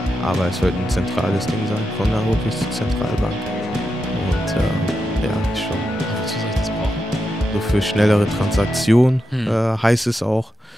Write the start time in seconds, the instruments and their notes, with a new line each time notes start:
Already playing: picked electric bass B1, overdriven electric guitar B2 F#3 B3 D#4 F#4
0.05 overdriven electric guitar D#3 F#3 B3 D#4, twelve-string acoustic guitar B3 D#4 F#4, kick, ride
0.19 overdriven electric guitar F#3 B3 D#4
0.34 picked electric bass F#2, overdriven electric guitar B2 D#3 F#3 B3 D#4 F#4, snare, ride
0.48 overdriven electric guitar B3 D#4 F#4
0.62 picked electric bass F#2, overdriven electric guitar D#3 F#3 B3 D#4, twelve-string acoustic guitar B3 D#4 F#4, muted overdriven electric guitar stroke, kick, ride
0.76 overdriven electric guitar B3 D#4 F#4, muted overdriven electric guitar stroke
0.91 picked electric bass B2, twelve-string acoustic guitar B2 F#3 B3 D#4 F#4, kick, ride
1.05 overdriven electric guitar F#3 B3 D#4 F#4
1.19 picked electric bass F#2, overdriven electric guitar F#3 B3 D#4 F#4, ride
1.34 muted overdriven electric guitar stroke, snare
1.47 overdriven electric guitar B2 D#3 F#3 B3 D#4 F#4, snare, ride
1.62 overdriven electric guitar B3 D#4 F#4
1.75 overdriven electric guitar D#3 F#3 B3 D#4 F#4, ride
1.89 overdriven electric guitar F#3 B3 D#4 F#4
2.03 picked electric bass B1, overdriven electric guitar B2 D#3 F#3 B3 D#4 F#4, kick, ride
2.18 overdriven electric guitar B3 D#4 F#4
2.32 overdriven electric guitar D#3 F#3 B3 D#4, twelve-string acoustic guitar B3 D#4 F#4, kick, ride
2.46 overdriven electric guitar F#3 B3 D#4
2.60 picked electric bass B1, overdriven electric guitar B2 D#3 F#3 B3 D#4 F#4, snare, ride
2.74 overdriven electric guitar B3 D#4 F#4
2.89 picked electric bass B2, overdriven electric guitar D#3 F#3 B3 D#4, twelve-string acoustic guitar B3 D#4 F#4, muted overdriven electric guitar stroke, kick, ride
3.03 overdriven electric guitar B3 D#4 F#4, muted overdriven electric guitar stroke, snare
3.18 picked electric bass G#2, twelve-string acoustic guitar B2 F#3 B3 D#4 F#4, kick, ride
3.31 overdriven electric guitar F#3 B3 D#4 F#4
3.46 picked electric bass G#2, overdriven electric guitar F#3 B3 D#4 F#4, ride
3.60 muted overdriven electric guitar stroke, snare
3.73 picked electric bass B1, overdriven electric guitar B2 D#3 F#3 B3 D#4 F#4, snare, ride
3.89 overdriven electric guitar B3 D#4 F#4
4.01 picked electric bass B1, overdriven electric guitar D#3 F#3 B3, ride
4.05 overdriven electric guitar D#4 F#4
4.18 overdriven electric guitar F#3 B3 D#4 F#4
4.31 picked electric bass A1, overdriven electric guitar A2 E3 A3 C#4 E4 A4, twelve-string acoustic guitar E4, electric slide guitar B4, kick, ride
4.45 overdriven electric guitar A3 C#4 A4, electric slide guitar C#5
4.57 overdriven electric guitar E3 A3 C#4 E4, twelve-string acoustic guitar C#4 E4, kick, ride
4.62 twelve-string acoustic guitar A3, electric slide guitar E5
4.72 overdriven electric guitar A3 C#4 E4
4.88 picked electric bass E2, overdriven electric guitar A2 E3 A3 C#4 E4 A4, twelve-string acoustic guitar E4, snare, ride
5.02 overdriven electric guitar A3 C#4 A4
5.14 picked electric bass E2, overdriven electric guitar E3 A3 C#4 E4, twelve-string acoustic guitar A3 C#4 E4, muted overdriven electric guitar stroke, kick, ride
5.29 overdriven electric guitar A3 C#4 A4, muted overdriven electric guitar stroke, snare
5.43 twelve-string acoustic guitar A2 E3 A3 C#4 E4, picked electric bass A2, kick, ride
5.57 overdriven electric guitar A3 C#4 E4 A4
5.71 picked electric bass E2, overdriven electric guitar E3 A3 C#4 A4, twelve-string acoustic guitar E4, electric slide guitar E5, ride
5.85 electric slide guitar B4, muted overdriven electric guitar stroke
6.00 overdriven electric guitar A2 E3 A3 C#4 E4 A4, twelve-string acoustic guitar E4, snare, ride
6.15 overdriven electric guitar A3 C#4 A4
6.27 overdriven electric guitar E3 A3 C#4 E4 A4, twelve-string acoustic guitar E4, electric slide guitar E5, ride
6.41 overdriven electric guitar A3 C#4 E4 A4
6.56 picked electric bass A1, overdriven electric guitar A2 E3 A3 C#4 E4 A4, twelve-string acoustic guitar E4, kick, ride
6.71 overdriven electric guitar A3 C#4 A4
6.83 overdriven electric guitar E3 A3 C#4 E4, twelve-string acoustic guitar A3 C#4 E4, kick, ride
6.99 overdriven electric guitar A3 C#4 E4
7.12 picked electric bass A1, overdriven electric guitar A2 E3 A3 C#4 E4 A4, twelve-string acoustic guitar E4, snare, ride
7.27 overdriven electric guitar A3 C#4 A4
7.40 picked electric bass A2, overdriven electric guitar E3 A3 C#4, twelve-string acoustic guitar A3 C#4 E4, muted overdriven electric guitar stroke, kick, ride
7.44 overdriven electric guitar E4
7.55 overdriven electric guitar A3 C#4 A4, muted overdriven electric guitar stroke
7.68 picked electric bass F#2, twelve-string acoustic guitar A2 E3 A3 C#4 E4, kick, ride
7.83 overdriven electric guitar A3 C#4 E4 A4
7.97 picked electric bass F#2, overdriven electric guitar E3 A3 C#4 A4, twelve-string acoustic guitar E4, ride
8.12 muted overdriven electric guitar stroke, snare
8.26 picked electric bass A1, overdriven electric guitar A2 E3 A3 C#4 E4 A4, twelve-string acoustic guitar E4, snare
8.40 overdriven electric guitar A3 C#4 A4, snare
8.54 picked electric bass E1, overdriven electric guitar E2 B2 E3 G#3 B3 E4, electric slide guitar E5, kick, crash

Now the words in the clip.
Aber es wird ein zentrales Ding sein von der Europäischen Zentralbank. Und äh, ja, schon. Aber wozu soll ich das brauchen? So für schnellere Transaktionen Hm. äh, heißt es auch